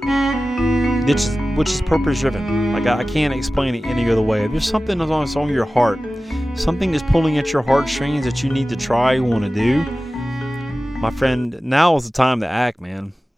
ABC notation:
X:1
M:7/8
L:1/8
Q:1/4=110
K:F#m
V:1 name="Marimba"
C2 E C G C F | C2 E C G C F | C A C A2 C A | C A C A2 C A |
B, G B, G2 B, G | B, G B, G2 B, G |]
V:2 name="Cello"
C B,3 G,2 F, | G,6 z | E B, A,2 F,2 A, | B, A, B,2 C2 z |
E C B,2 G,2 B, | C B, C2 D2 z |]
V:3 name="Upright bass" clef=bass
F,,,2 G,,,2 F,,,3 | F,,,2 G,,,2 F,,,3 | F,,,2 C,,2 F,,,3 | F,,,2 C,,2 F,,,3 |
F,,,2 B,,,2 F,,,3 | F,,,2 B,,,2 F,,,3 |]